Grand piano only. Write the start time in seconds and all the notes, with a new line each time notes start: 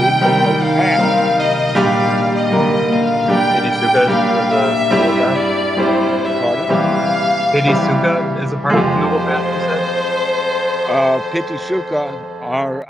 Already playing: G2 G3 C4 D#4 G4
0.21 G3 C4 D#4 A#4
0.98 G3 C4 D#4 A#4
1.75 A#2 G3 A#3 D4 G4
2.51 D3 G3 A#3 A#4
3.28 G3 A#3 D4 G4
4.07 G3 A#3 D4 G4
4.91 G2 G3 C4 E4 G4
5.77 G3 C4 E4 G4
6.69 E3 G3 C4 G4
7.67 E3 G3 C4 G4
8.70 F2 G#3 F4
8.77 G4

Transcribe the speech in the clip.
Eightfold Noble Path. Piti Sukha is a part of the Noble Path? Pardon? Piti Sukha is a part of the Noble Path, you said? Uh, Piti Sukha, our